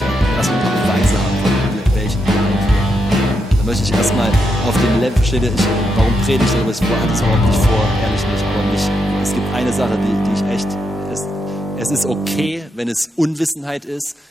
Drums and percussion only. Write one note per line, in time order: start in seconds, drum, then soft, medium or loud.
0.01 ride medium
0.21 kick loud
0.21 snare medium
0.44 snare medium
0.63 snare medium
0.74 snare medium
0.84 snare medium
0.95 snare medium
1.04 kick loud
1.04 crash loud
1.44 snare loud
1.44 open hi-hat medium
1.85 kick loud
1.85 open hi-hat medium
2.27 snare loud
2.27 open hi-hat medium
2.60 snare soft
2.69 kick loud
2.69 open hi-hat medium
3.11 snare loud
3.11 open hi-hat medium
3.51 kick loud
3.51 open hi-hat medium
3.93 snare loud
3.93 open hi-hat medium
4.24 snare soft
4.34 kick loud
4.34 crash loud
4.75 snare loud
4.75 open hi-hat medium
5.16 kick loud
5.16 open hi-hat medium
5.58 snare loud
5.58 open hi-hat medium
5.99 kick loud
5.99 open hi-hat medium
6.39 snare loud
6.39 open hi-hat medium
6.83 snare medium
7.02 high tom medium
7.22 mid tom medium
7.33 mid tom medium
7.43 floor tom loud
7.54 floor tom medium
7.64 kick loud
7.64 crash medium